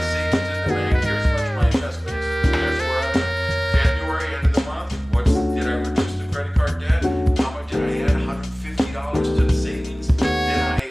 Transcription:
Already playing: tine electric piano E2, flute D#5
0.00 muted trumpet A#4
0.20 shaker
0.32 tine electric piano F#2, snare, closed hi-hat, low conga, shaker
0.54 closed hi-hat, shaker
0.66 grand piano D#3 G#3 A#3 F#4, flute B4, closed hi-hat, high conga, low conga, shaker
0.71 muted trumpet G#4
0.90 flute D#5, kick, shaker
0.94 muted trumpet B4
1.02 tine electric piano G#2, muted trumpet A#4, flute D#5, closed hi-hat, high conga, shaker
1.25 kick, shaker
1.38 closed hi-hat, shaker
1.60 kick, high conga, shaker
1.71 tine electric piano E2, snare, closed hi-hat, shaker
1.97 shaker
2.03 muted trumpet F#4, flute A#4
2.08 tine electric piano D2, muted trumpet G4, flute A#4, closed hi-hat, low conga, shaker
2.32 shaker
2.43 tine electric piano D#2, grand piano D#3 G3 C#4 F4, kick, closed hi-hat, shaker
2.67 shaker
2.79 muted trumpet A4, flute C5, closed hi-hat, shaker
3.01 muted trumpet A#4, flute C#5, closed hi-hat, shaker
3.14 tine electric piano F2, snare, closed hi-hat, low conga, shaker
3.36 shaker
3.49 closed hi-hat, high conga, low conga, shaker
3.74 kick, shaker
3.85 tine electric piano D#2, kick, closed hi-hat, high conga, shaker
4.08 shaker
4.20 closed hi-hat, shaker
4.43 kick, high conga, shaker
4.54 tine electric piano C#2, snare, closed hi-hat, shaker
4.80 shaker
4.90 tine electric piano C#2, snare, closed hi-hat, low conga, shaker
5.13 kick, shaker
5.26 tine electric piano D2, grand piano D3 A3 C#4 F4, kick, closed hi-hat, shaker
5.35 grand piano F#4
5.49 shaker
5.61 closed hi-hat, shaker
5.85 closed hi-hat, shaker
5.96 tine electric piano F#2, snare, closed hi-hat, low conga, shaker
6.20 shaker
6.32 closed hi-hat, high conga, low conga, shaker
6.56 kick, shaker
6.67 tine electric piano E2, closed hi-hat, high conga, shaker
6.90 kick, shaker
7.01 grand piano D3 A3 C#4 F#4, closed hi-hat, shaker
7.26 kick, high conga, shaker
7.36 tine electric piano D2, snare, closed hi-hat, shaker
7.62 shaker
7.72 tine electric piano A#1, grand piano D#3 A3 B3 G4, closed hi-hat, low conga, shaker
7.96 shaker
8.08 tine electric piano B1, kick, closed hi-hat, shaker
8.32 shaker
8.43 closed hi-hat, shaker
8.67 shaker
8.78 tine electric piano C#2, snare, closed hi-hat, low conga, shaker
9.02 shaker
9.13 grand piano D#3 A3 B3 G4, closed hi-hat, high conga, low conga, shaker
9.38 kick, shaker
9.49 tine electric piano B1, kick, closed hi-hat, high conga, shaker
9.73 shaker
9.84 closed hi-hat, shaker
10.08 kick, high conga, shaker
10.18 tine electric piano D#2, grand piano D#3 A3 B3 G4, flute F#5, snare, closed hi-hat, shaker
10.24 muted trumpet C#5
10.45 shaker
10.54 tine electric piano D#2, snare, closed hi-hat, low conga, shaker

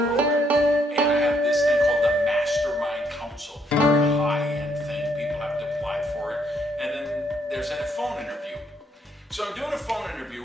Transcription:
Already playing: koto E3, shamisen A#3, shakuhachi A#4
0.19 shamisen D4, shakuhachi D5
0.50 shamisen D4, shakuhachi D5
0.98 shamisen D4, shakuhachi D5
3.71 koto D3
3.77 koto A3, shamisen D4
3.81 koto D4, shakuhachi D5

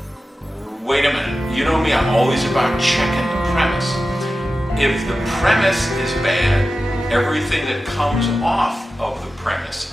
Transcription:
1.26 upright bass C2, viola F3, cello A3, harp F4
1.63 upright bass C2, cello G3
1.72 cello A#3, harp E4
1.98 upright bass C3, cello C4, harp F4
2.10 cello A3
2.25 harp F4
2.37 upright bass C3
2.46 cello G3
2.50 harp G4
2.59 cello A#3
2.73 upright bass C3, harp F4
2.94 upright bass C2, cello A3, harp F4
3.32 upright bass C2, cello G3
3.43 cello F3
3.47 harp E4
3.69 upright bass C3, cello G3, harp F4
3.96 harp F4
4.08 upright bass C3
4.21 harp G4
4.45 upright bass C2, harp F4
4.69 upright bass A#1, viola E3, cello A3, harp F5
5.06 upright bass A#1, cello G3
5.18 cello A#3, harp E4
5.42 upright bass A#2, cello C4, harp F4
5.56 cello A#3
5.66 harp F4
5.79 upright bass A#2
5.90 cello C4, harp G4
6.15 upright bass A#2, harp F4
6.39 upright bass G1, viola D3, cello B3, harp F4
6.77 upright bass G1
6.89 harp E4
7.13 upright bass G2, harp F4
7.37 harp F4
7.49 upright bass G2
7.62 harp G4
7.87 upright bass G2, harp F4
8.11 upright bass A#1, viola D3, cello A#3, harp A#3

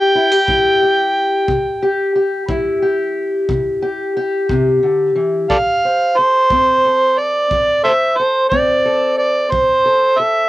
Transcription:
Already playing: steel-string acoustic guitar E4 G4, harmonica G5
0.15 steel-string acoustic guitar E4
0.31 steel-string acoustic guitar G4
0.48 steel-string acoustic guitar G3 E4, kick
0.83 steel-string acoustic guitar G4
1.48 steel-string acoustic guitar C3, kick
1.83 steel-string acoustic guitar G4
2.16 steel-string acoustic guitar G4
2.48 steel-string acoustic guitar G3 E4, kick
2.82 steel-string acoustic guitar G4
3.49 steel-string acoustic guitar C3, kick
3.82 steel-string acoustic guitar G4
4.17 steel-string acoustic guitar G4
4.50 steel-string acoustic guitar C3, kick
4.83 steel-string acoustic guitar D3
5.15 steel-string acoustic guitar E3
5.50 steel-string acoustic guitar F3, harmonica A4 D5 F5, kick
5.85 steel-string acoustic guitar C5
6.17 steel-string acoustic guitar A4, harmonica C5
6.50 steel-string acoustic guitar A3 C4, kick
6.85 steel-string acoustic guitar A4
7.18 harmonica D5
7.51 steel-string acoustic guitar F3, kick
7.84 harmonica A4 C5 E5, steel-string acoustic guitar C5
8.17 steel-string acoustic guitar A4, harmonica C5
8.49 steel-string acoustic guitar A3 C4, harmonica D5, kick
8.85 steel-string acoustic guitar A4
9.18 harmonica D5
9.51 steel-string acoustic guitar F3, harmonica C5, kick
9.85 steel-string acoustic guitar A4
10.19 steel-string acoustic guitar A4, harmonica E5

